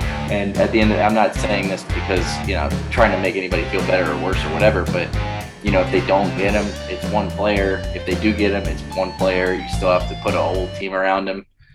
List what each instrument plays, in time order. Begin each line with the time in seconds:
0.01 picked electric bass D1, overdriven electric guitar D2, kick, ride
0.28 picked electric bass D1, overdriven electric guitar D2, ride
0.55 picked electric bass D1, overdriven electric guitar D2, snare, ride
0.82 picked electric bass G#1, overdriven electric guitar G#2, kick, ride
1.09 muted picked electric bass stroke, muted overdriven electric guitar stroke, ride
1.36 picked electric bass C2, overdriven electric guitar C3, kick, ride
1.63 muted picked electric bass stroke, muted overdriven electric guitar stroke, snare, ride
1.90 picked electric bass F1, overdriven electric guitar F2, kick, ride
2.17 picked electric bass D1, overdriven electric guitar D2, kick, ride
2.44 picked electric bass D1, overdriven electric guitar D2, ride
2.70 picked electric bass D1, overdriven electric guitar D2, snare, ride
2.98 picked electric bass G#1, overdriven electric guitar G#2, kick, ride
3.25 muted picked electric bass stroke, muted overdriven electric guitar stroke, ride
3.52 picked electric bass C2, overdriven electric guitar C3, kick, ride
3.79 picked electric bass C2, overdriven electric guitar C3, snare, ride
4.06 ride
4.32 picked electric bass D1, overdriven electric guitar D2, kick, ride
4.60 picked electric bass D1, overdriven electric guitar D2, ride
4.86 picked electric bass D1, overdriven electric guitar D2, snare, ride
5.13 picked electric bass G#1, overdriven electric guitar G#2, kick, ride
5.41 muted picked electric bass stroke, muted overdriven electric guitar stroke, ride
5.67 picked electric bass C2, overdriven electric guitar C3, kick, ride
5.95 picked electric bass C2, overdriven electric guitar C3, snare
6.23 snare
6.36 snare
6.49 picked electric bass D2, electric slide guitar A4, kick, crash
6.62 electric slide guitar C5
6.76 electric slide guitar D5, ride
7.02 picked electric bass E2, snare, ride
7.30 ride
7.56 picked electric bass F2, electric slide guitar C5, kick, ride
7.70 electric slide guitar D5
7.84 kick, ride
7.99 electric slide guitar C5
8.10 picked electric bass E2, electric slide guitar C5, snare, ride
8.38 electric slide guitar D5, ride
8.65 picked electric bass D2, kick, ride
8.91 electric slide guitar A5, ride
9.19 picked electric bass A#1, electric slide guitar G5, snare, ride
9.33 electric slide guitar A5
9.46 electric slide guitar G#5, ride
9.60 electric slide guitar G5
9.73 picked electric bass A1, electric slide guitar F5, kick, ride
9.87 electric slide guitar D5
10.00 electric slide guitar F5, kick, ride
10.28 picked electric bass G1, electric slide guitar D5, snare, ride
10.55 kick, ride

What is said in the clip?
and at the end, of, I'm not saying this because you know trying to make anybody feel better or worse or whatever, but you know if they don't get him, it's one player. If they do get him, it's one player. You still have to put a whole team around him.